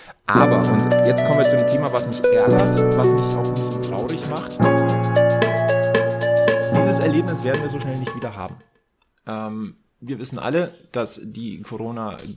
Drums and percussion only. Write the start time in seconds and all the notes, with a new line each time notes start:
0.37 shaker
0.52 shaker
0.64 shaker
0.79 shaker
0.91 shaker
1.05 shaker
1.17 shaker
1.32 shaker
1.44 shaker
1.58 shaker
1.71 shaker
1.85 shaker
1.97 shaker
2.12 shaker
2.24 shaker
2.38 shaker
2.50 shaker
2.65 shaker
2.77 shaker
2.91 shaker
3.03 shaker
3.17 shaker
3.30 shaker
3.44 shaker
3.56 shaker
3.71 shaker
3.83 shaker
3.98 shaker
4.09 shaker
4.24 shaker
4.36 shaker
4.50 shaker
4.62 shaker
4.77 shaker
4.89 shaker
5.04 shaker
5.15 shaker
5.30 shaker
5.42 cross-stick, shaker
5.56 shaker
5.68 shaker
5.83 shaker
5.95 cross-stick, shaker
6.10 shaker
6.21 shaker
6.36 shaker
6.48 cross-stick, shaker
6.62 shaker
6.74 shaker
6.89 shaker
7.01 shaker
7.16 shaker
7.27 shaker
7.42 shaker
7.54 cross-stick, shaker
7.69 shaker
7.80 shaker
7.95 shaker
8.07 cross-stick, shaker
8.22 cross-stick, shaker
8.33 shaker
8.48 cross-stick, shaker
8.60 cross-stick, shaker
8.75 cross-stick, shaker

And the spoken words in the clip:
Aber, und jetzt kommen wir zu einem Thema, was mich ärgert, was mich auch ein bisschen traurig macht dieses Erlebnis werden wir so schnell nicht wieder haben. Ähm, wir wissen alle, dass die Corona,